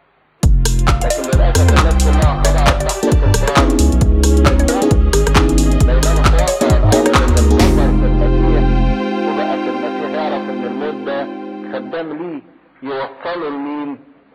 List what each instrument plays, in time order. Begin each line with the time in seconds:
0.43 sub bass F1, string section F4, kick, closed hi-hat
0.65 cross-stick, open hi-hat
0.78 string section C5, closed hi-hat
0.88 synth pluck F5, kick, clap
1.01 synth pluck F5, closed hi-hat
1.10 synth pluck D#5, open hi-hat
1.24 string section G5, closed hi-hat
1.33 sub bass F1, kick, closed hi-hat
1.55 sub bass F2, cross-stick, open hi-hat
1.68 sub bass C2, cross-stick, closed hi-hat
1.77 kick, clap
1.91 closed hi-hat
2.00 open hi-hat
2.13 closed hi-hat
2.22 sub bass G1, string section G4, kick, closed hi-hat
2.45 synth pluck D5, cross-stick, open hi-hat
2.58 closed hi-hat
2.67 synth pluck D5, kick, clap
2.71 string section D5
2.80 synth pluck D5, closed hi-hat
2.89 string section A5, open hi-hat
3.03 fm electric piano A#3 D4 F4 G4 A4, closed hi-hat
3.12 kick, closed hi-hat
3.25 sub bass G2
3.34 sub bass D1, cross-stick, open hi-hat
3.48 cross-stick, closed hi-hat
3.56 fm electric piano B3 C#4 D#4 E4 G#4, kick, clap
3.70 closed hi-hat
3.79 sub bass C#2, string section C#4, open hi-hat
3.92 sub bass B1, closed hi-hat
4.01 sub bass C#2, kick, closed hi-hat
4.17 string section G#4
4.23 cross-stick, open hi-hat
4.37 string section D#5, closed hi-hat
4.46 synth pluck C#5, kick, clap
4.59 synth pluck C#5, closed hi-hat
4.68 synth pluck B4, open hi-hat
4.82 fm electric piano B3 C#4 D#4 E4 G#4, closed hi-hat
4.91 sub bass C#2, kick, closed hi-hat
5.13 sub bass G#1, synth pluck G#4, cross-stick, open hi-hat
5.27 sub bass G#1, cross-stick, closed hi-hat
5.35 fm electric piano B3 C#4 D#4 E4 G#4, kick, clap
5.49 closed hi-hat
5.58 open hi-hat
5.71 closed hi-hat
5.80 sub bass G#1, kick, closed hi-hat
6.03 cross-stick, open hi-hat
6.16 closed hi-hat
6.25 kick, clap
6.39 synth pluck D#5, closed hi-hat
6.48 synth pluck C#5, open hi-hat
6.61 fm electric piano A#3 B3 D#4 F#4 G#4, synth pluck C#5, string section A#5, closed hi-hat
6.70 kick, closed hi-hat
6.83 sub bass G#2
6.92 fm electric piano A#3 B3 D#4 F#4 G#4, synth pluck C#5, cross-stick, open hi-hat
7.06 synth pluck C#5, cross-stick, closed hi-hat
7.15 kick, clap
7.28 sub bass D#2, closed hi-hat
7.37 sub bass C#2, open hi-hat
7.51 fm electric piano A#3 B3 D#4 F#4 G#4, closed hi-hat
7.59 sub bass F1, fm electric piano G#3 C4 D#4 F4 G4, string section F4, snare, floor tom, open hi-hat
7.68 string section C5
7.75 string section G5